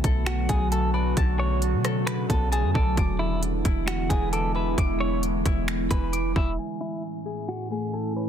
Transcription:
Already playing: D3 F#3 A3 B3 F#4 C#5 A5
0.04 B1 A4, kick, closed hi-hat
0.26 F#4, finger snap, closed hi-hat
0.49 B1 B3 G#4, kick, closed hi-hat
0.72 A4 A5, closed hi-hat
0.94 B4 D5
1.17 B1 C#3 A5, kick, closed hi-hat
1.39 C#5
1.62 closed hi-hat
1.73 B2
1.84 A4, cross-stick, closed hi-hat
2.07 B4, finger snap, closed hi-hat
2.30 B1 B3 A4, kick, closed hi-hat
2.52 G#4 A5, closed hi-hat
2.64 F#2
2.74 B1 A4 D5, kick
2.97 E1 E3 G#3 B3 E4 D6, kick, closed hi-hat
3.19 E4
3.43 closed hi-hat
3.65 E1 E4, kick, closed hi-hat
3.88 F#4, finger snap, closed hi-hat
4.09 E1 E3 G#4, kick, closed hi-hat
4.33 A4 D6, closed hi-hat
4.55 B4 E5
4.78 E1 D6, kick, closed hi-hat
5.00 C#5
5.23 closed hi-hat
5.45 E1 E4, kick, closed hi-hat
5.68 finger snap, closed hi-hat
5.91 E1 E3 B4, kick, closed hi-hat
6.13 D6, closed hi-hat
6.36 E1 E4 E5, kick
6.58 A2 E3 A3 C#4 E4 G#5
6.81 E4
7.25 G#4
7.48 F#4
7.70 A3 G#4
7.93 A4 G#5
8.16 B4 C#5

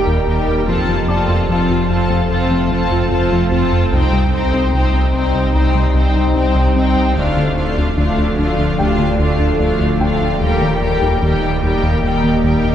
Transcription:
Already playing: D#1 D#2 G3 A#3 D#4 G4 A#4 G5 A5 A6
0.07 D#2 D#3
0.27 D#2 G3 D#4 G4 A#4 G5
0.47 D#2
0.67 F1 F2 F3 A3 C4 F4 A4 C5 A5
0.88 F3 C4
1.08 F2 C4 F4 A4 D5 A5 D6
1.29 F2 F4
1.48 F2 F3 C4 F4 A4 A5
1.69 F2 F4
1.89 F2 C4 F4 A4 A5
2.10 F2 F3
2.30 F2 C4 F4 A4 A5
2.50 F3 C4
2.70 F2 F3 C4 F4 A4 A5
2.91 F2 F4
3.11 F2 C4 F4 A4 A5
3.32 F2 F3
3.52 F2 C4 F4 A4 A5
3.72 F2
3.92 C2 C3 G3 C4 D#4 C5 G5
4.13 C3 G3
4.33 C2 C4 D#4 C5 G5
4.53 C2 C4
4.73 C2 C3 C4 D#4 C5 G5
4.94 C2 C4
5.14 C2 C4 D#4 C5 G5
5.34 C2 C3
5.54 C2 C4 D#4 C5 G5 A#5
5.75 C3 G3
5.94 C2 C3 C4 D#4 C5 G5
6.15 C2 C4
6.35 C2 C4 D#4 C5 G5
6.55 C2 C3
6.76 C2 C4 D#4 C5 G5
6.96 C2
7.16 D1 D2 D3 F3 A3 D4 F4 D5 F5
7.37 D3 A3
7.57 D2 A3 D4 F4 F5
7.78 D2 D4
7.97 D2 D3 A3 D4 F4 F5
8.18 D2 D4
8.37 D2 A3 D4 F4 F5
8.59 D2 D3
8.78 D2 A3 D4 F4 G4 F5 G5
8.99 D3 A3
9.19 D2 D3 A3 D4 F4 F5
9.40 D2 D4
9.59 D2 A3 D4 F4 F5
9.80 D2 D3
10.00 D2 A3 D4 F4 F5 G5
10.20 D2
10.41 D#1 D#2 D#3 G3 A#3 D#4 G4 A#4 D#5 G5
10.61 D#3 A#3
10.81 D#2 G3 G4 A#4 G5
11.02 D#2 D#4
11.22 D#2 D#3 G3 G4 A#4 G5
11.42 D#2 D#4
11.63 D#2 G3 D#4 G4 A#4 G5
11.83 D#2 D#3
12.03 D#2 G3 G4 A#4 G5
12.24 D#3 A#3
12.44 D#2 D#3 G3 G4 A#4 G5
12.64 D#2 D#4

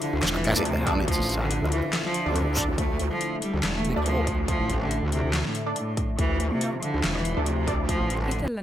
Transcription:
Already playing: D3 F3 E4
0.02 D3, closed hi-hat
0.13 D2
0.23 E1, snare, clap, closed hi-hat
0.34 E3
0.44 closed hi-hat
0.56 D2 D4 A4 D5
0.65 C3, closed hi-hat
0.87 D4 A4 D5, kick, closed hi-hat
1.08 F3, kick, closed hi-hat
1.20 A1
1.29 closed hi-hat
1.41 D3
1.51 closed hi-hat
1.62 D2
1.72 E3, closed hi-hat
1.93 snare, clap, closed hi-hat
2.05 F3, snare
2.14 closed hi-hat
2.26 D2 D4 A4 D5
2.35 D3, closed hi-hat
2.57 D4 A4 D5, kick, closed hi-hat
2.68 D2
2.78 D2 A3, kick, closed hi-hat
2.99 D2, closed hi-hat
3.11 F3
3.21 closed hi-hat
3.42 G3, closed hi-hat
3.54 D2
3.63 E1, snare, clap, closed hi-hat
3.75 A3
3.85 closed hi-hat
3.96 D2 D4 A4 D5
4.06 F3, closed hi-hat
4.27 kick, closed hi-hat
4.48 F3, kick, closed hi-hat
4.60 A1
4.70 kick, closed hi-hat
4.81 D3
4.91 closed hi-hat
5.03 D2
5.12 C3, closed hi-hat
5.24 D2
5.33 snare, clap, closed hi-hat
5.45 A2, snare
5.55 closed hi-hat
5.66 D4 A4 D5
5.76 A2, closed hi-hat
5.97 kick, closed hi-hat
6.19 D2 E3 F3, kick, closed hi-hat
6.40 D2, closed hi-hat
6.52 C3
6.61 closed hi-hat
6.82 D3, closed hi-hat
6.94 D2
7.04 E1, snare, clap, closed hi-hat
7.15 E3
7.25 closed hi-hat
7.37 D2 D4 A4 D5
7.46 C3, closed hi-hat
7.68 D4 A4 D5, kick, closed hi-hat
7.89 F3, kick, closed hi-hat
8.01 A1
8.10 closed hi-hat
8.22 D3
8.31 closed hi-hat
8.43 D2

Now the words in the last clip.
koska käsitehän on itsessään yllättävän uusi. Mitäs on? No, itsellä